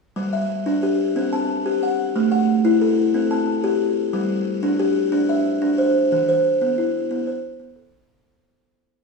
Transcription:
0.16 G3
0.33 E5
0.66 D4
0.83 G4
1.16 C4
1.33 A5
1.66 G4
1.83 F#5
2.16 A3
2.32 F#5
2.65 E4
2.81 A4
3.14 C4
3.31 A5
3.64 G4
4.13 G3
4.63 D4
4.79 G4
5.12 D4
5.29 E5
5.62 D4
5.78 C5
6.12 E3
6.29 C5
6.61 B3
6.78 E4
7.11 B3
7.27 C5
7.60 B3
7.76 A4

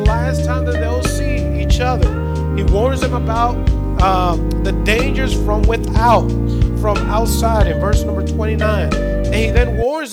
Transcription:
Already playing: D#3
0.05 D#2 D#3 G3 A#3 D4 D#4 G4 D5, kick, closed hi-hat
0.39 closed hi-hat
0.71 D#5, closed hi-hat
1.04 G1 G2 F3 G#3 B3 D4 F4 G4 D5, cross-stick, closed hi-hat
1.11 B3
1.37 C#2, closed hi-hat
1.70 D2, kick, closed hi-hat
2.02 D#2 D#3 A#3 C4 D#4 G4 A#4 C5, kick, closed hi-hat
2.35 closed hi-hat
2.68 kick, closed hi-hat
3.01 D2 A#3 C4 D#4 G4 D5, cross-stick, closed hi-hat
3.34 F#1, closed hi-hat
3.67 G1, kick, closed hi-hat
3.99 G#1 G#2 F3 G#3 B3 D#4 F4 G#4 B4, kick, closed hi-hat
4.33 closed hi-hat
4.65 closed hi-hat
4.97 G1 G#3 B3 D#4 F4 G4, cross-stick, closed hi-hat
5.06 G#4
5.31 G#1, closed hi-hat
5.63 A1, kick, closed hi-hat
5.95 A#1 A#2 G#3 A#3 D4 F4 A#4, kick, closed hi-hat
6.29 closed hi-hat
6.62 kick, closed hi-hat
6.93 G#1 G#3 A#3 D4 F4 A#4, cross-stick, closed hi-hat
7.28 C#2, closed hi-hat
7.61 D2 D5, kick, closed hi-hat
7.92 D#2 D#3 G3 A#3 D4 D#4 G4 A#4, kick, closed hi-hat
8.27 closed hi-hat
8.59 D#5, closed hi-hat
8.90 G1 G2 F3 G3 B3 D4 F4 A#4 D5, cross-stick, closed hi-hat
8.99 B4
9.24 A#1, closed hi-hat
9.57 B1, kick, closed hi-hat

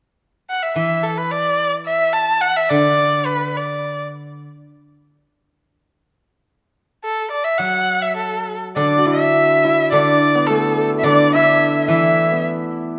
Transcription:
0.50 F#5
0.63 E5
0.76 E3 E5
1.03 A4
1.18 B4
1.31 D5
1.86 E5
2.13 A5
2.41 F#5
2.56 E5
2.70 D3 D5
3.26 B4
3.57 D5
7.04 A4
7.31 D5
7.44 E5
7.58 F#3 F#5
8.02 E5
8.17 A4
8.76 D3 D4 D5
8.98 F#4
9.05 E4 E5
9.65 E4
9.92 D3 D4 D5
10.35 B3
10.47 A3 A4
10.99 E5
11.03 D3 D4 D5
11.33 E4 E5
11.88 E3 E4 E5
12.32 B3

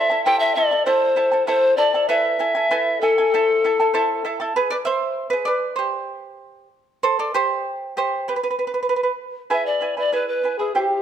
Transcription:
Already playing: E4 C5 E5
0.10 E4 A4 A5
0.25 E4 G4 A4 C5 G5 A5
0.39 E5
0.55 E4 A4 C5 D5 A5
0.71 E4 A4 A5
0.85 E4 A4 C5 E5 A5
1.16 E4 A4 E5 A5
1.32 E4 A4 A5
1.47 E4 A4 C5 E5 A5
1.77 E4 A4 D5 E5 A5
1.94 E4 A4 A5
2.08 E4 A4 B4 E5 G#5
2.39 E4 A4 E5 G#5
2.55 E4 A4 G#5
2.71 E4 A4 B4 E5 G#5
3.01 E4 A4 E5 G#5
3.18 E4 A4 G#5
3.34 E4 A4 C5 E5 A5
3.64 E4 A4 E5 A5
3.80 E4 A4 A5
3.94 E4 A4 C5 E5 A5
4.25 E4 A4 E5 A5
4.40 E4 A4 A5
4.56 G#4 B4
4.70 B4 D5
4.85 C5 E5
5.30 G#4 B4
5.45 B4 D5
5.76 G4 C5
7.03 A4 C5
7.19 A4 D5
7.34 G4 C5
7.97 G4 C5
8.28 G4 B4
8.36 B4
8.44 B4
8.51 B4
8.59 B4
8.67 B4
8.74 B4
8.83 B4
8.89 B4
8.96 B4
9.03 B4
9.50 E4 G#4 B4 E5 G#5
9.66 D5
9.81 E4 B4 E5 G#5
9.97 E4 B4 D5 G#5
10.12 E4 G#4 B4 E5 G#5
10.28 B4
10.44 E4 B4 E5 G#5
10.59 E4 G#4 B4 G#5
10.75 E4 G4 C5 E5 G5

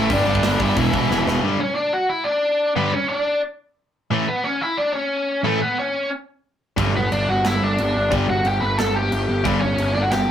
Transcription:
Already playing: A1 E5
0.10 G1 G2 D3 G3 D4 D5, kick, open hi-hat
0.27 G1 G2 D3 G3
0.35 kick
0.43 G1 G2 D3 G3, snare, open hi-hat
0.60 G1 G2 D3 G3 E4 E5, kick
0.76 E1 E2 B2 E3, kick, open hi-hat
0.94 E2 B2 E3, kick
1.10 E1 E2 B2 E3, snare
1.27 E1 E2 B2 E3, snare
1.44 G2 D3 G3
1.60 C#4 C#5
1.75 D4 D5
1.93 F#4 F#5
2.09 E4 E5
2.24 D4 D5
2.75 G2 D3 G3 B3 B4
2.92 C#4 C#5
3.08 D4 D5
4.11 A2 E3 A3
4.28 B3 B4
4.44 C#4 C#5
4.61 E4 E5
4.77 D4 D5
4.93 C#4 C#5
5.44 A2 E3 A3 A4
5.61 B3 B4
5.79 C#4 C#5
6.77 G1 G2 D3 G3, kick, crash
6.96 B3 B4
7.12 G1 D4 D5, crash
7.29 G1 F#4 F#5
7.45 G1 E4 E5, snare, crash
7.62 G1 D4 D5
7.78 G1, crash
7.96 G1
8.11 G1 G2 D3 G3, kick, crash
8.29 G1 F#4 F#5
8.45 G1 G4 G5, crash
8.61 G1 B4 B5
8.77 G1 A4 A5, snare, crash
8.96 G4 G5
9.12 G1, crash
9.29 G1
9.44 G1 G2 D3 G3, kick, crash
9.60 C#4 C#5
9.78 G1, crash
9.94 G1 D4 D5
10.03 F#4 F#5
10.11 G1 G4 G5, snare, crash

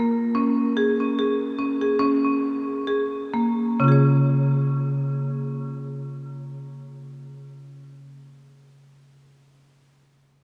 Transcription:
0.00 A#3
0.35 C#4
0.77 G#4
1.00 C#4
1.19 G#4
1.59 C#4
1.82 G#4
1.99 C#4
2.25 C#4
2.87 G#4
3.34 A#3
3.80 C#3 C#4
3.84 F4
3.88 G#4 C#5

